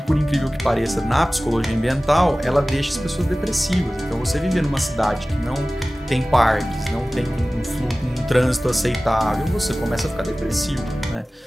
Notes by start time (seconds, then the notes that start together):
Already playing: E5
0.08 E1 D3 D4 D5, kick, closed hi-hat
0.21 closed hi-hat
0.34 E5, closed hi-hat, mid tom
0.47 closed hi-hat
0.60 E4 G4, finger snap, kick, closed hi-hat
0.73 closed hi-hat
0.86 D4 G5, closed hi-hat, mid tom
0.99 closed hi-hat
1.12 B4 F#5, kick, closed hi-hat
1.25 closed hi-hat
1.38 D4, closed hi-hat
1.51 closed hi-hat
1.64 D5 E5, finger snap, kick, closed hi-hat
1.77 closed hi-hat
1.90 D5, closed hi-hat
2.03 closed hi-hat
2.16 D4, kick, closed hi-hat
2.29 closed hi-hat
2.42 G4, closed hi-hat, mid tom
2.56 closed hi-hat
2.68 D4, finger snap, kick, closed hi-hat
2.81 closed hi-hat
2.94 B4, closed hi-hat, mid tom
3.08 closed hi-hat
3.21 D4, kick, closed hi-hat
3.34 closed hi-hat
3.47 closed hi-hat
3.60 closed hi-hat
3.73 G4 F#5, finger snap, kick, closed hi-hat
3.86 closed hi-hat
3.99 D4, closed hi-hat
4.12 closed hi-hat
4.25 B4 E5, kick, closed hi-hat
4.38 closed hi-hat
4.51 D4, closed hi-hat, mid tom
4.64 closed hi-hat
4.77 D5, finger snap, kick, closed hi-hat
4.90 closed hi-hat
5.03 closed hi-hat, mid tom
5.16 closed hi-hat
5.29 D4 E5, kick, closed hi-hat
5.43 closed hi-hat
5.55 G4, closed hi-hat
5.69 closed hi-hat
5.81 D4, finger snap, kick, closed hi-hat
5.95 closed hi-hat
6.08 B4 G5, closed hi-hat
6.21 closed hi-hat
6.34 D4, kick, closed hi-hat
6.47 closed hi-hat
6.60 closed hi-hat, mid tom
6.73 closed hi-hat
6.86 G4, finger snap, kick, closed hi-hat
6.99 closed hi-hat
7.12 D4, closed hi-hat, mid tom
7.25 closed hi-hat
7.38 B4, kick, closed hi-hat
7.52 closed hi-hat
7.64 D4, closed hi-hat
7.78 closed hi-hat
7.90 D5, finger snap, kick, closed hi-hat
8.04 closed hi-hat
8.17 E5, closed hi-hat
8.30 closed hi-hat
8.42 E1 D4 D5, kick, closed hi-hat
8.56 F#3, closed hi-hat
8.69 E5, closed hi-hat, mid tom
8.79 A3, closed hi-hat
8.95 F#4, finger snap, kick, closed hi-hat
9.08 closed hi-hat
9.21 D4 G5, closed hi-hat, mid tom
9.34 closed hi-hat
9.47 A4 F#5, kick, closed hi-hat
9.60 closed hi-hat
9.73 D4, closed hi-hat
9.86 closed hi-hat
9.99 D5 E5, finger snap, kick, closed hi-hat
10.12 closed hi-hat
10.25 D5, closed hi-hat
10.38 closed hi-hat
10.51 D4, kick, closed hi-hat
10.64 closed hi-hat
10.77 F#4, closed hi-hat, mid tom
10.90 closed hi-hat
11.03 D4, finger snap, kick, closed hi-hat